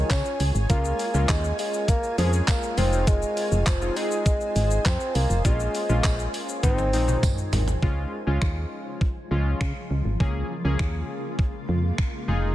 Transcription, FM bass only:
0.10 0.22 C#3 loud
0.40 0.52 C#2 medium
0.55 0.67 G#1 medium
0.70 0.93 C#2 loud
1.14 1.26 C#2 loud
1.29 1.53 D#2 loud
2.18 2.42 F2 loud
2.78 3.24 F1 loud
3.52 3.64 F1 loud
3.67 3.90 F1 medium
4.56 4.79 G#1 medium
4.86 4.97 F2 loud
5.15 5.27 C2 medium
5.30 5.42 F1 medium
5.45 5.68 A#1 loud
5.90 6.01 A#1 loud
6.04 6.28 A#1 medium
6.63 6.95 G#1 loud
6.93 7.17 A#1 loud
7.53 7.76 G#1 medium
7.83 8.06 C#2 loud
8.27 8.39 C#2 medium
8.42 8.65 D#2 medium
9.31 9.55 C#2 loud
9.61 9.73 C#3 loud
9.91 10.02 C#2 medium
10.05 10.17 G#1 medium
10.20 10.44 C#2 loud
10.65 10.77 C#2 loud
10.80 11.03 D#2 loud
11.69 11.92 F2 medium
12.28 12.55 F1 loud

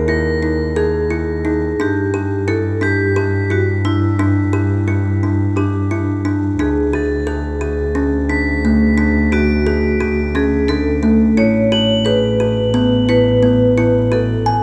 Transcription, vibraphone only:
0.00 0.80 A#4 medium
0.76 1.83 G#4 medium
1.81 2.45 G4 medium
2.48 2.80 A4 medium
2.83 3.53 G4 medium
3.51 3.67 F#4 medium
3.85 5.62 E4 medium
5.56 6.21 D4 medium
6.60 9.41 G#4 medium
9.33 10.31 F#4 medium
10.35 10.67 G#4 medium
10.68 11.39 A4 medium
11.38 12.08 C#5 medium
12.05 13.08 B4 medium
13.09 14.15 B4 medium
14.13 14.63 A4 medium

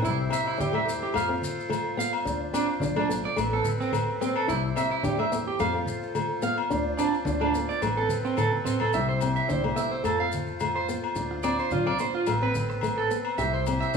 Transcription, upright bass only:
0.04 0.26 C2 medium
0.59 1.02 E2 medium
1.15 1.37 F2 loud
2.25 2.47 D2 loud
2.82 3.25 B1 medium
3.37 3.59 A1 loud
4.49 4.70 C2 loud
5.04 5.47 E2 medium
5.60 5.81 F2 loud
6.71 6.92 D2 loud
7.26 7.69 D2 medium
7.82 8.03 A1 medium
8.94 9.37 C2 loud
9.49 9.70 C2 medium
10.04 10.90 F2 medium
11.15 11.58 D2 medium
11.71 11.92 B1 medium
12.27 13.13 A1 medium
13.38 13.81 C2 medium

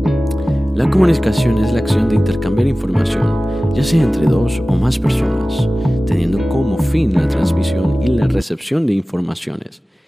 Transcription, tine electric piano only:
0.00 0.04 G#3 medium
0.00 0.05 C#4 medium
0.00 0.06 D#4 medium
0.00 0.07 E4 medium
0.00 1.92 A#4 medium
0.00 1.02 B4 loud
0.00 0.08 C#5 loud
0.04 0.70 G#3 medium
0.04 0.70 C#4 medium
0.04 0.71 D#4 medium
0.04 0.71 E4 medium
0.04 0.72 C#5 loud
0.83 0.96 G#3 loud
0.83 0.97 C#4 medium
0.83 0.97 D#4 medium
0.83 0.98 E4 medium
0.83 0.98 G#4 loud
0.98 1.83 G#3 medium
0.98 1.83 C#4 medium
0.98 1.84 D#4 medium
0.98 1.84 E4 medium
0.98 1.38 B4 loud
1.38 1.63 D#5 medium
1.38 1.63 B5 medium
1.64 1.79 B4 medium
1.64 1.78 G#5 medium
1.79 1.90 G#4 medium
1.79 2.04 E5 medium
1.88 2.74 A3 loud
1.88 2.75 C#4 medium
1.88 2.75 E4 medium
1.88 2.76 G#4 medium
1.88 2.76 B4 loud
2.94 3.07 A3 loud
2.94 3.07 C#4 medium
2.94 3.08 E4 medium
2.94 3.08 G#4 medium
2.94 3.09 C#5 loud
3.09 3.93 A3 medium
3.09 3.94 C#4 medium
3.09 3.94 E4 medium
3.09 3.94 G#4 medium
3.09 3.95 B4 loud
3.99 4.85 A3 loud
3.99 4.85 C#4 medium
3.99 4.86 D#4 medium
3.99 4.86 F#4 medium
3.99 4.87 B4 loud
5.04 5.17 A3 loud
5.04 5.18 C#4 medium
5.04 5.18 D#4 medium
5.04 5.19 F#4 medium
5.04 5.19 A4 loud
5.19 6.04 A3 medium
5.19 6.04 C#4 medium
5.19 6.05 D#4 medium
5.19 6.05 F#4 medium
5.19 6.06 B4 loud
6.36 7.01 G#3 medium
6.36 7.02 C#4 medium
6.36 7.02 D#4 medium
6.36 7.03 E4 medium
6.36 7.03 B4 loud
7.15 7.28 G#3 medium
7.15 7.28 C#4 medium
7.15 7.29 D#4 medium
7.15 7.29 E4 medium
7.15 7.30 B4 loud
7.30 8.14 G#3 medium
7.30 8.15 C#4 medium
7.30 8.15 D#4 medium
7.30 8.16 E4 medium
7.30 8.16 C#5 loud

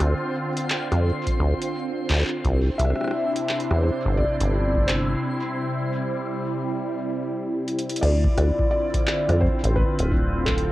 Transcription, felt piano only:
0.00 0.65 C5 medium
2.78 3.87 E5 loud
3.83 4.19 C5 medium
4.17 4.90 D5 loud
4.87 5.24 C5 medium
8.01 8.69 D5 loud
8.71 9.43 D5 loud
9.41 9.77 C5 medium
9.76 10.48 B4 loud
10.45 10.71 A4 medium

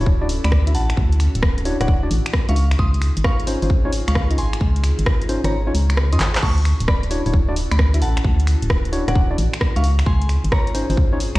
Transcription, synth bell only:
0.44 0.58 D5 medium
0.44 0.58 B5 loud
0.75 0.93 F#5 medium
0.75 0.93 A5 medium
1.81 1.94 D5 medium
1.81 1.94 F#5 medium
2.49 2.62 F5 medium
2.49 2.62 C#6 medium
2.79 3.00 C6 medium
2.79 3.00 D#6 loud
3.24 3.46 F5 medium
3.24 3.46 C#6 loud
4.08 4.21 F5 medium
4.08 4.21 C#6 loud
4.38 4.56 G#5 medium
4.38 4.56 C6 medium
5.44 5.58 C#5 medium
5.44 5.58 A#5 medium
6.12 6.26 C6 medium
6.12 6.26 D#6 medium
6.43 6.64 A5 medium
6.43 6.64 C#6 loud
6.88 7.10 D5 medium
6.88 7.10 B5 loud
7.71 7.85 D5 medium
7.71 7.85 B5 loud
8.02 8.20 F#5 medium
8.02 8.20 A5 medium
9.08 9.21 D5 medium
9.08 9.21 F#5 medium
9.76 9.89 F5 medium
9.76 9.89 C#6 medium
10.06 10.28 G#5 medium
10.06 10.28 C6 loud
10.52 10.73 C#5 medium
10.52 10.73 A#5 loud
11.35 11.38 C#5 medium
11.35 11.38 A#5 loud

